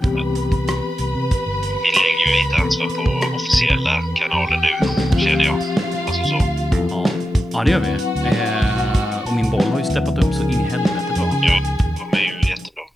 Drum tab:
CC |----------------|----------------|x---------------|----------------|
HH |x-xxx-x-x-x-x-ox|x-x-x-x---------|-xxx-xxxxxxx-xxx|xxxx-xoxxxxx-xxx|
SD |----r-------r---|----r---------oo|----oo------o---|----o-------o---|
BD |o--o----o-------|o--o--oo--------|o-------o-o---o-|o-----o-o-------|

CC |----------------|
HH |xxxx-xxxxxxx-xxx|
SD |----o-------o---|
BD |o-------o-o---o-|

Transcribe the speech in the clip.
vi väl... Vi lägger ju lite ansvar på officiella kanaler nu, känner jag. Alltså så. Ja, ja det gör vi. Eh, och min boll har ju steppat upp så in i helvete bra. Ja, de är ju jättebra.